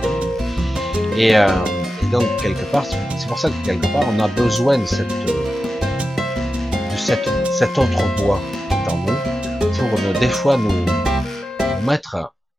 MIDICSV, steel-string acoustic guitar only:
0, 0, Header, 1, 3, 480
1, 0, Start_track
1, 0, Key_signature, -4, "minor"
1, 0, Tempo, 361664
1, 1237, Time_signature, 4, 2, 24, 8
1, 15867, End_track
2, 0, Start_track
2, 0, Title_t, "Steel-string acoustic guitar"
2, 0, Program_c, 0, 25
2, 22, Note_on_c, 0, 64, 70
2, 33, Note_on_c, 0, 60, 64
2, 43, Note_on_c, 0, 58, 57
2, 51, Note_on_c, 0, 52, 60
2, 257, Note_off_c, 0, 52, 0
2, 259, Note_off_c, 0, 64, 0
2, 261, Note_off_c, 0, 58, 0
2, 265, Note_off_c, 0, 60, 0
2, 755, Note_on_c, 0, 52, 50
2, 764, Note_on_c, 0, 58, 53
2, 772, Note_on_c, 0, 60, 52
2, 781, Note_on_c, 0, 64, 55
2, 1226, Note_off_c, 0, 52, 0
2, 1231, Note_off_c, 0, 58, 0
2, 1235, Note_off_c, 0, 60, 0
2, 1240, Note_off_c, 0, 64, 0
2, 1245, Note_on_c, 0, 48, 61
2, 1251, Note_on_c, 0, 51, 75
2, 1259, Note_on_c, 0, 56, 75
2, 1265, Note_on_c, 0, 60, 73
2, 1271, Note_on_c, 0, 65, 83
2, 1704, Note_off_c, 0, 51, 0
2, 1712, Note_off_c, 0, 48, 0
2, 1719, Note_off_c, 0, 56, 0
2, 1720, Note_on_c, 0, 51, 47
2, 1722, Note_off_c, 0, 60, 0
2, 1725, Note_off_c, 0, 65, 0
2, 1734, Note_on_c, 0, 56, 55
2, 1739, Note_on_c, 0, 60, 61
2, 1748, Note_on_c, 0, 65, 53
2, 1937, Note_off_c, 0, 65, 0
2, 1949, Note_off_c, 0, 51, 0
2, 1950, Note_off_c, 0, 60, 0
2, 1953, Note_on_c, 0, 65, 69
2, 1956, Note_off_c, 0, 56, 0
2, 1966, Note_on_c, 0, 60, 68
2, 1972, Note_on_c, 0, 56, 63
2, 1981, Note_on_c, 0, 51, 55
2, 2181, Note_off_c, 0, 51, 0
2, 2183, Note_off_c, 0, 56, 0
2, 2186, Note_off_c, 0, 65, 0
2, 2188, Note_off_c, 0, 60, 0
2, 2667, Note_on_c, 0, 51, 42
2, 2687, Note_on_c, 0, 60, 51
2, 2699, Note_on_c, 0, 65, 54
2, 3143, Note_off_c, 0, 51, 0
2, 3150, Note_on_c, 0, 48, 68
2, 3153, Note_off_c, 0, 60, 0
2, 3154, Note_on_c, 0, 52, 71
2, 3159, Note_off_c, 0, 65, 0
2, 3163, Note_on_c, 0, 58, 76
2, 3172, Note_on_c, 0, 60, 78
2, 3175, Note_on_c, 0, 64, 80
2, 3621, Note_off_c, 0, 52, 0
2, 3625, Note_off_c, 0, 48, 0
2, 3631, Note_off_c, 0, 58, 0
2, 3636, Note_off_c, 0, 60, 0
2, 3637, Note_off_c, 0, 64, 0
2, 3637, Note_on_c, 0, 52, 52
2, 3648, Note_on_c, 0, 58, 56
2, 3654, Note_on_c, 0, 60, 54
2, 3666, Note_on_c, 0, 64, 60
2, 3860, Note_off_c, 0, 64, 0
2, 3869, Note_off_c, 0, 52, 0
2, 3874, Note_off_c, 0, 58, 0
2, 3876, Note_on_c, 0, 64, 73
2, 3877, Note_off_c, 0, 60, 0
2, 3891, Note_on_c, 0, 60, 72
2, 3898, Note_on_c, 0, 58, 63
2, 3906, Note_on_c, 0, 52, 65
2, 4103, Note_off_c, 0, 52, 0
2, 4103, Note_off_c, 0, 58, 0
2, 4108, Note_off_c, 0, 60, 0
2, 4108, Note_off_c, 0, 64, 0
2, 4594, Note_on_c, 0, 52, 52
2, 4604, Note_on_c, 0, 58, 54
2, 4615, Note_on_c, 0, 60, 49
2, 4622, Note_on_c, 0, 64, 50
2, 5067, Note_off_c, 0, 52, 0
2, 5072, Note_off_c, 0, 58, 0
2, 5074, Note_on_c, 0, 48, 73
2, 5078, Note_off_c, 0, 60, 0
2, 5081, Note_off_c, 0, 64, 0
2, 5086, Note_on_c, 0, 51, 73
2, 5088, Note_on_c, 0, 56, 72
2, 5098, Note_on_c, 0, 60, 80
2, 5102, Note_on_c, 0, 65, 88
2, 5539, Note_off_c, 0, 51, 0
2, 5547, Note_off_c, 0, 48, 0
2, 5549, Note_off_c, 0, 56, 0
2, 5555, Note_on_c, 0, 51, 54
2, 5559, Note_off_c, 0, 60, 0
2, 5561, Note_off_c, 0, 65, 0
2, 5565, Note_on_c, 0, 56, 54
2, 5576, Note_on_c, 0, 60, 56
2, 5585, Note_on_c, 0, 65, 53
2, 5769, Note_off_c, 0, 65, 0
2, 5783, Note_off_c, 0, 60, 0
2, 5785, Note_on_c, 0, 65, 77
2, 5788, Note_off_c, 0, 51, 0
2, 5793, Note_off_c, 0, 56, 0
2, 5799, Note_on_c, 0, 60, 68
2, 5806, Note_on_c, 0, 56, 68
2, 5814, Note_on_c, 0, 51, 63
2, 6023, Note_off_c, 0, 65, 0
2, 6028, Note_off_c, 0, 51, 0
2, 6030, Note_off_c, 0, 60, 0
2, 6033, Note_off_c, 0, 56, 0
2, 6511, Note_on_c, 0, 51, 45
2, 6534, Note_on_c, 0, 60, 51
2, 6542, Note_on_c, 0, 65, 61
2, 6986, Note_off_c, 0, 51, 0
2, 6991, Note_on_c, 0, 48, 73
2, 6997, Note_off_c, 0, 60, 0
2, 7001, Note_off_c, 0, 65, 0
2, 7001, Note_on_c, 0, 52, 76
2, 7009, Note_on_c, 0, 58, 78
2, 7015, Note_on_c, 0, 60, 74
2, 7023, Note_on_c, 0, 64, 74
2, 7458, Note_off_c, 0, 52, 0
2, 7466, Note_off_c, 0, 48, 0
2, 7469, Note_off_c, 0, 58, 0
2, 7474, Note_on_c, 0, 52, 54
2, 7478, Note_off_c, 0, 60, 0
2, 7482, Note_off_c, 0, 64, 0
2, 7485, Note_on_c, 0, 58, 57
2, 7495, Note_on_c, 0, 60, 55
2, 7507, Note_on_c, 0, 64, 58
2, 7702, Note_off_c, 0, 64, 0
2, 7707, Note_off_c, 0, 52, 0
2, 7711, Note_off_c, 0, 60, 0
2, 7713, Note_off_c, 0, 58, 0
2, 7718, Note_on_c, 0, 64, 69
2, 7727, Note_on_c, 0, 60, 68
2, 7733, Note_on_c, 0, 58, 67
2, 7745, Note_on_c, 0, 52, 55
2, 7949, Note_off_c, 0, 64, 0
2, 7954, Note_off_c, 0, 60, 0
2, 7957, Note_off_c, 0, 58, 0
2, 7963, Note_off_c, 0, 52, 0
2, 8438, Note_on_c, 0, 52, 48
2, 8453, Note_on_c, 0, 58, 49
2, 8464, Note_on_c, 0, 60, 50
2, 8472, Note_on_c, 0, 64, 59
2, 8909, Note_off_c, 0, 52, 0
2, 8915, Note_on_c, 0, 48, 69
2, 8917, Note_off_c, 0, 58, 0
2, 8922, Note_off_c, 0, 60, 0
2, 8923, Note_on_c, 0, 51, 67
2, 8926, Note_off_c, 0, 64, 0
2, 8926, Note_on_c, 0, 56, 71
2, 8937, Note_on_c, 0, 60, 71
2, 8941, Note_on_c, 0, 65, 73
2, 9384, Note_off_c, 0, 51, 0
2, 9388, Note_off_c, 0, 48, 0
2, 9394, Note_off_c, 0, 56, 0
2, 9399, Note_off_c, 0, 60, 0
2, 9400, Note_on_c, 0, 51, 53
2, 9401, Note_off_c, 0, 65, 0
2, 9420, Note_on_c, 0, 60, 56
2, 9630, Note_off_c, 0, 51, 0
2, 9633, Note_off_c, 0, 60, 0
2, 9641, Note_on_c, 0, 65, 66
2, 9649, Note_on_c, 0, 60, 68
2, 9660, Note_on_c, 0, 56, 65
2, 9669, Note_on_c, 0, 51, 57
2, 9871, Note_off_c, 0, 65, 0
2, 9874, Note_off_c, 0, 51, 0
2, 9875, Note_off_c, 0, 60, 0
2, 9880, Note_off_c, 0, 56, 0
2, 10357, Note_on_c, 0, 51, 50
2, 10368, Note_on_c, 0, 56, 51
2, 10379, Note_on_c, 0, 60, 56
2, 10387, Note_on_c, 0, 65, 55
2, 10828, Note_off_c, 0, 51, 0
2, 10834, Note_off_c, 0, 56, 0
2, 10835, Note_on_c, 0, 48, 70
2, 10839, Note_off_c, 0, 60, 0
2, 10843, Note_off_c, 0, 65, 0
2, 10845, Note_on_c, 0, 52, 77
2, 10851, Note_on_c, 0, 58, 77
2, 10858, Note_on_c, 0, 60, 77
2, 10863, Note_on_c, 0, 64, 74
2, 11302, Note_off_c, 0, 52, 0
2, 11307, Note_off_c, 0, 48, 0
2, 11315, Note_off_c, 0, 58, 0
2, 11318, Note_on_c, 0, 52, 47
2, 11319, Note_off_c, 0, 60, 0
2, 11321, Note_off_c, 0, 64, 0
2, 11330, Note_on_c, 0, 58, 58
2, 11340, Note_on_c, 0, 60, 59
2, 11347, Note_on_c, 0, 64, 61
2, 11533, Note_off_c, 0, 64, 0
2, 11546, Note_off_c, 0, 60, 0
2, 11548, Note_off_c, 0, 52, 0
2, 11549, Note_on_c, 0, 64, 73
2, 11554, Note_off_c, 0, 58, 0
2, 11562, Note_on_c, 0, 60, 71
2, 11574, Note_on_c, 0, 58, 68
2, 11581, Note_on_c, 0, 52, 58
2, 11784, Note_off_c, 0, 64, 0
2, 11788, Note_off_c, 0, 52, 0
2, 11790, Note_off_c, 0, 60, 0
2, 11791, Note_off_c, 0, 58, 0
2, 12282, Note_on_c, 0, 52, 52
2, 12293, Note_on_c, 0, 58, 49
2, 12301, Note_on_c, 0, 60, 52
2, 12312, Note_on_c, 0, 64, 49
2, 12749, Note_off_c, 0, 52, 0
2, 12755, Note_off_c, 0, 58, 0
2, 12759, Note_off_c, 0, 60, 0
2, 12761, Note_on_c, 0, 48, 66
2, 12764, Note_off_c, 0, 64, 0
2, 12767, Note_on_c, 0, 51, 76
2, 12773, Note_on_c, 0, 56, 82
2, 12782, Note_on_c, 0, 60, 76
2, 12789, Note_on_c, 0, 65, 77
2, 13219, Note_off_c, 0, 51, 0
2, 13229, Note_off_c, 0, 48, 0
2, 13230, Note_off_c, 0, 56, 0
2, 13235, Note_on_c, 0, 51, 60
2, 13239, Note_off_c, 0, 60, 0
2, 13242, Note_off_c, 0, 65, 0
2, 13246, Note_on_c, 0, 56, 55
2, 13259, Note_on_c, 0, 60, 52
2, 13263, Note_on_c, 0, 65, 55
2, 13461, Note_off_c, 0, 65, 0
2, 13466, Note_off_c, 0, 51, 0
2, 13470, Note_off_c, 0, 60, 0
2, 13471, Note_off_c, 0, 56, 0
2, 13477, Note_on_c, 0, 65, 73
2, 13486, Note_on_c, 0, 60, 70
2, 13493, Note_on_c, 0, 56, 62
2, 13504, Note_on_c, 0, 51, 56
2, 13699, Note_off_c, 0, 51, 0
2, 13704, Note_off_c, 0, 56, 0
2, 13706, Note_off_c, 0, 65, 0
2, 13711, Note_off_c, 0, 60, 0
2, 14199, Note_on_c, 0, 51, 48
2, 14205, Note_on_c, 0, 56, 47
2, 14217, Note_on_c, 0, 60, 53
2, 14223, Note_on_c, 0, 65, 52
2, 14663, Note_off_c, 0, 60, 0
2, 14666, Note_off_c, 0, 51, 0
2, 14670, Note_off_c, 0, 56, 0
2, 14676, Note_on_c, 0, 55, 87
2, 14678, Note_off_c, 0, 65, 0
2, 14682, Note_on_c, 0, 58, 86
2, 14687, Note_on_c, 0, 60, 74
2, 14830, Note_off_c, 0, 58, 0
2, 14830, Note_off_c, 0, 60, 0
2, 14831, Note_off_c, 0, 55, 0
2, 15390, Note_on_c, 0, 60, 99
2, 15395, Note_on_c, 0, 58, 96
2, 15400, Note_on_c, 0, 55, 82
2, 15545, Note_off_c, 0, 58, 0
2, 15546, Note_off_c, 0, 55, 0
2, 15547, Note_off_c, 0, 60, 0
2, 15867, End_track
3, 0, Start_track
3, 0, Title_t, "Muted steel-string acoustic guitar strokes"
3, 270, Note_on_c, 9, 29, 66
3, 403, Note_off_c, 9, 29, 0
3, 2195, Note_on_c, 9, 29, 66
3, 2328, Note_off_c, 9, 29, 0
3, 4113, Note_on_c, 9, 29, 66
3, 4246, Note_off_c, 9, 29, 0
3, 6042, Note_on_c, 9, 29, 66
3, 6175, Note_off_c, 9, 29, 0
3, 7976, Note_on_c, 9, 29, 59
3, 8108, Note_off_c, 9, 29, 0
3, 9889, Note_on_c, 9, 29, 66
3, 10021, Note_off_c, 9, 29, 0
3, 11796, Note_on_c, 9, 29, 65
3, 11928, Note_off_c, 9, 29, 0
3, 13713, Note_on_c, 9, 29, 64
3, 13845, Note_off_c, 9, 29, 0
3, 15867, End_track
0, 0, End_of_file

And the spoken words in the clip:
tout. Et, euh, et donc quelque part, c'est pour ça que quelque part on a besoin de cette de cette cette autre voix qui est en nous pour ne, des fois nous nous mettre.